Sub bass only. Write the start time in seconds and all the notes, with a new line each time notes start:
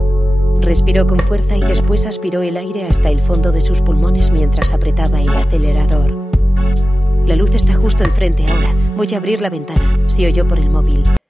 Already playing: F#1
0.76 F#1
2.90 F#1
4.19 F#1
4.62 F#1
6.34 F#1
7.62 F#1
9.76 F#1
11.04 F#1